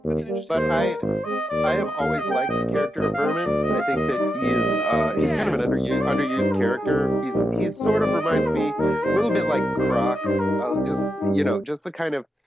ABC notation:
X:1
M:2/4
L:1/16
Q:"Swing 16ths" 1/4=124
K:Eb
V:1 name="Flugelhorn"
z4 c2 B2 | c2 e2 (3d2 c2 e2 | (3f2 e2 g2 e2 d2 | (3e2 f2 e2 (3d2 e2 f2 |
(3e2 d2 e2- e4- | e4 z4 | [K:Cm] c d2 e c B/2 A/2 B A | G6 z2 |
c d2 e c B A2 | B2 c d c2 B2 | c d2 e c B2 A | G6 z2 |]
V:2 name="Trombone"
z2 B,2 z2 B,2 | z2 C2 z2 C2 | z2 B,2 z2 B,2 | z2 C2 z2 C2 |
z2 E2 z2 E2 | z2 E2 z2 E2 | [K:Cm] E2 E2 E2 E2 | E2 E2 E2 E2 |
C2 C2 C2 C2 | E2 E2 E2 E2 | E2 E2 E2 E2 | E2 E2 E2 E2 |]
V:3 name="Euphonium" clef=bass
z2 G,2 z2 G,2 | z2 A,2 z2 A,2 | z2 G,2 z2 G,2 | z2 A,2 z2 A,2 |
z2 G,2 z2 G,2 | z2 G,2 z2 G,2 | [K:Cm] G,2 G,2 G,2 G,2 | G,2 G,2 G,2 G,2 |
A,2 A,2 A,2 A,2 | G,2 G,2 G,2 G,2 | G,2 G,2 G,2 G,2 | G,2 G,2 G,2 G,2 |]
V:4 name="Tuba" clef=bass
E,,2 z2 E,,4 | A,,,2 z2 E,,4 | E,,2 z2 B,,,4 | A,,,2 z2 D,,4 |
E,,2 z2 B,,,4 | E,,2 E,,2 D,,2 C,,2 | [K:Cm] C,,4 G,,4 | C,,4 B,,,4 |
A,,,4 E,,4 | E,,2 G,,,2 B,,,2 C,,2 | C,,4 G,,4 | C,,4 G,,4 |]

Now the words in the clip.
That's an interesting but I, tidbit. I have always liked the character of Vermin. I think that he is. Uh, he's kind of an underused, underused character. He's he's sort of reminds me a little bit like Croc. Uh, just you know, just the kind of